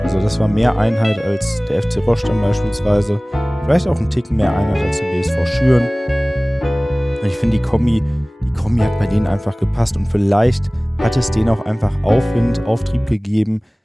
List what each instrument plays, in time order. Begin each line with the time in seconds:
Already playing: grand piano B4 D5
0.02 fingered electric bass A1, grand piano B3 C#4 E4 G#4
0.31 fingered electric bass A1
0.59 fingered electric bass G#1, alto saxophone A4
0.77 alto saxophone B4
0.90 alto saxophone C#5
1.04 alto saxophone E5
1.17 alto saxophone C#5
1.41 fingered electric bass A1, alto saxophone B4
1.84 fingered electric bass A1
1.95 fingered electric bass F#1, alto saxophone A4
2.11 fingered electric bass G1, alto saxophone B4
2.23 fingered electric bass G#1, grand piano B3 D#4 F#4 A#5
2.51 fingered electric bass G#1
2.79 fingered electric bass F#1
3.32 fingered electric bass C#2, grand piano B3 E4 F4 A4
3.62 fingered electric bass D2
3.88 fingered electric bass E2
4.03 fingered electric bass D2
4.31 fingered electric bass C#2
4.42 fingered electric bass D2, grand piano C#4 E4 F#4 G#4
4.50 grand piano A4
4.71 fingered electric bass D2, alto saxophone A4
5.25 fingered electric bass E2, alto saxophone C#5
5.53 fingered electric bass B1
5.79 grand piano C#4 E4 F#4 A4
6.08 fingered electric bass C#2, alto saxophone C#5
6.35 fingered electric bass C2
6.61 fingered electric bass C#2, grand piano D4 F4 G#4 B4, alto saxophone B4
6.90 fingered electric bass C#2
7.45 fingered electric bass B1
7.72 fingered electric bass D2
8.00 fingered electric bass D2
8.41 fingered electric bass B1
8.54 fingered electric bass E1
8.69 fingered electric bass F1
8.79 fingered electric bass F#1, grand piano E4 G#4 A4 B4
9.08 fingered electric bass F#1
9.63 fingered electric bass G#1
9.91 fingered electric bass E1
10.45 fingered electric bass F#1
10.73 fingered electric bass D#1
10.99 fingered electric bass E1, grand piano D4 F#4 G4 B4
11.28 fingered electric bass E1
11.82 fingered electric bass F#1
12.09 fingered electric bass A1, grand piano C#4 F#4 G4 B4
12.38 fingered electric bass A1
12.80 fingered electric bass F#1
12.93 fingered electric bass C2
13.08 fingered electric bass C#2